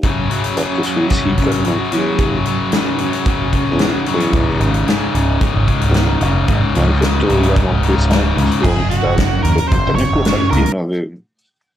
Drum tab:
CC |----------------|----------------|----------------|----------------|
HH |x-xxx-x-x-xxx-x-|x-x-x-xxx-x-x-xx|x-xxx-x-x-xxx-x-|x-x-x-xxx-x-x-xx|
SD |----------------|----o-------o---|----o-------o---|----o-------o---|
BD |o-------o-o-----|o-------o-o-----|o-------o-o-----|o-------o-------|

CC |x---------------|
HH |--x-x-xxx-x-x-xx|
SD |----o-------o---|
BD |o---o---o-------|